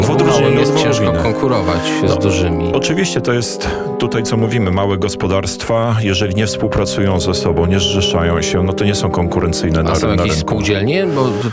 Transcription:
0.00 0.49 F3 loud
0.00 0.41 G#3 medium
0.00 0.41 C4 medium
0.00 0.82 G#4 loud
0.40 1.32 C4 medium
0.40 0.78 D4 loud
0.79 2.47 D#3 loud
0.79 2.46 C4 loud
0.79 1.24 D5 loud
1.22 2.06 C5 loud
1.63 2.06 D#4 medium
2.04 2.46 D4 medium
2.04 2.47 A#4 loud
2.44 3.30 F3 medium
2.44 3.30 C4 medium
2.44 2.88 D4 medium
2.44 3.01 G#4 loud
2.87 3.18 C4 medium
3.31 5.59 G3 medium
3.31 5.59 B3 medium
3.31 5.50 B3 medium
3.31 4.23 G#4 medium
4.22 5.10 G4 medium
5.96 8.35 C3 medium
5.96 10.79 G3 medium
5.96 7.20 C5 loud
5.96 8.35 D#5 medium
7.19 8.41 G#4 medium
8.39 10.79 D#3 medium
8.39 9.20 G4 medium
8.39 11.42 C5 medium
9.19 9.43 F4 medium
9.41 9.63 G4 medium
9.61 9.80 D#4 medium
9.81 10.01 F4 medium
9.99 10.85 D#4 medium
10.83 11.42 G#2 medium
10.83 11.42 G3 medium
10.83 11.42 G#4 loud

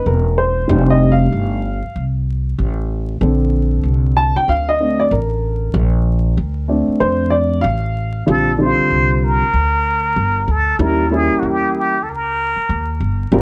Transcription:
0.00 0.65 A#3 medium
0.00 0.65 C#4 soft
0.00 0.65 D#4 medium
0.06 0.66 E1 medium
0.06 0.39 A#4 medium
0.38 0.92 C5 medium
0.68 1.29 F1 loud
0.68 1.59 G3 medium
0.68 1.59 A3 soft
0.68 1.60 D4 medium
0.68 1.60 D#4 medium
0.90 1.12 D#5 medium
1.12 2.02 F5 medium
1.32 1.80 G1 medium
1.83 muted upright bass stroke soft
1.96 2.56 C2 medium
2.58 3.18 A1 loud
3.21 3.81 A#1 loud
3.21 5.71 D3 medium
3.21 4.79 C4 medium
3.21 5.70 A4 medium
3.84 4.32 C2 medium
4.17 4.36 A5 loud
4.35 4.49 G5 loud
4.35 muted upright bass stroke soft
4.48 5.08 D2 medium
4.48 4.68 F5 loud
4.69 5.00 D#5 medium
4.80 5.08 A3 medium
4.80 5.08 C4 medium
4.80 5.09 D4 medium
5.00 5.12 D5 medium
5.11 5.71 A1 loud
5.11 6.66 A#4 medium
5.74 6.34 A#1 loud
6.37 6.85 D2 loud
6.68 7.59 A3 medium
6.68 7.60 C4 medium
6.68 7.60 D4 medium
6.88 muted upright bass stroke soft
7.00 7.61 F2 medium
7.00 7.33 C5 medium
7.30 7.64 D5 medium
7.61 8.24 A1 loud
7.61 8.22 F5 loud
8.26 8.75 A#1 loud
8.26 8.49 D3 medium
8.26 8.49 G3 medium
8.26 8.49 C4 medium
8.26 8.49 F4 medium
8.26 8.57 A4 medium
8.58 9.41 D3 medium
8.58 9.41 G3 medium
8.58 9.41 C4 medium
8.58 8.67 D#4 medium
8.58 9.25 C5 loud
8.66 9.44 F4 medium
8.79 muted upright bass stroke soft
8.91 9.38 C2 medium
9.24 10.53 A#4 loud
9.41 muted upright bass stroke soft
9.53 10.13 D2 medium
10.16 10.46 G1 medium
10.48 10.78 D2 medium
10.48 10.84 A4 medium
10.79 11.27 D#2 loud
10.79 11.02 G3 medium
10.79 11.02 A#3 medium
10.79 11.02 C#4 medium
10.79 11.02 E4 medium
10.79 11.15 A#4 loud
11.11 11.93 G3 medium
11.11 11.93 A#3 medium
11.11 11.94 C#4 medium
11.11 11.94 E4 medium
11.11 11.41 G#4 medium
11.31 muted upright bass stroke soft
11.39 12.06 E2 medium
11.39 11.47 F#4 medium
11.45 11.75 G4 medium
11.77 12.04 G4 medium
12.03 12.54 C#2 medium
12.03 12.11 A4 medium
12.09 13.02 A#4 medium
12.56 muted upright bass stroke soft
12.69 12.99 D#2 loud
13.00 13.30 G1 medium
13.32 13.41 G#1 loud
13.32 13.41 G3 medium
13.32 13.41 C4 medium
13.32 13.41 F4 medium
13.32 13.41 A#4 medium

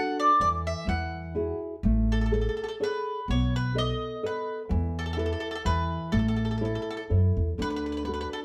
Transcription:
0.00 0.31 D4 soft
0.00 0.31 F#4 soft
0.00 0.31 A4 medium
0.00 0.16 F#5 medium
0.20 0.39 D5 medium
0.40 0.71 E2 medium
0.40 0.86 E3 medium
0.40 0.48 D5 medium
0.67 0.87 E5 medium
0.87 1.50 E2 medium
0.87 1.34 E3 medium
0.87 1.58 F#5 medium
1.35 1.74 E4 soft
1.35 1.75 F#4 soft
1.35 1.74 G#4 soft
1.83 2.46 A1 medium
1.83 2.31 A3 medium
2.12 2.17 A4 medium
2.21 2.25 A4 soft
2.26 2.31 A4 soft
2.31 2.70 G#4 soft
2.31 2.70 A4 soft
2.31 2.40 A4 soft
2.31 2.71 C#5 soft
2.41 2.48 A4 soft
2.49 2.55 A4 soft
2.57 2.62 A4 soft
2.64 2.67 A4 medium
2.69 2.75 A4 medium
2.80 3.18 G#4 soft
2.80 3.19 A4 soft
2.80 3.30 B4 medium
2.80 3.19 C#5 soft
3.28 3.90 B1 medium
3.28 3.75 B3 medium
3.28 3.53 C#5 medium
3.56 3.75 B4 medium
3.75 4.13 A4 soft
3.75 4.13 B4 soft
3.75 4.14 D#5 soft
3.75 4.21 D#5 medium
4.23 4.61 A4 soft
4.23 4.61 B4 soft
4.23 4.59 B4 medium
4.23 4.61 D#5 medium
4.69 5.32 E2 medium
4.69 5.16 E3 medium
4.99 5.04 A4 medium
5.06 5.11 A4 medium
5.13 5.55 E4 soft
5.13 5.18 A4 medium
5.18 5.55 A4 soft
5.18 5.25 A4 soft
5.18 5.56 B4 soft
5.26 5.31 A4 medium
5.33 5.39 A4 soft
5.40 5.47 A4 medium
5.51 5.54 A4 medium
5.55 5.61 A4 medium
5.65 5.96 E2 medium
5.65 6.11 E3 medium
5.65 6.12 B4 medium
6.12 6.76 A1 medium
6.12 6.59 A3 medium
6.12 6.18 A4 medium
6.19 6.27 A4 soft
6.28 6.35 A4 medium
6.36 6.43 A4 soft
6.45 6.50 A4 soft
6.51 6.56 A4 soft
6.58 7.00 E4 soft
6.58 6.64 A4 soft
6.58 7.00 A4 soft
6.62 6.72 A4 soft
6.62 7.00 C#5 soft
6.75 6.81 A4 soft
6.82 6.89 A4 soft
6.91 6.96 A4 medium
6.97 7.03 A4 soft
7.10 7.34 F#2 medium
7.10 7.48 E4 soft
7.10 7.49 A4 soft
7.10 7.49 C#5 medium
7.37 7.56 E2 medium
7.58 8.21 D2 medium
7.58 8.05 D3 medium
7.58 7.68 B4 medium
7.70 7.75 B4 soft
7.76 7.83 B4 medium
7.86 7.91 B4 soft
7.92 7.96 B4 soft
7.97 8.03 B4 soft
8.05 8.44 D4 soft
8.05 8.44 F#4 soft
8.05 8.44 A4 soft
8.05 8.11 B4 medium
8.14 8.20 B4 medium
8.21 8.27 B4 medium
8.33 8.39 A4 medium

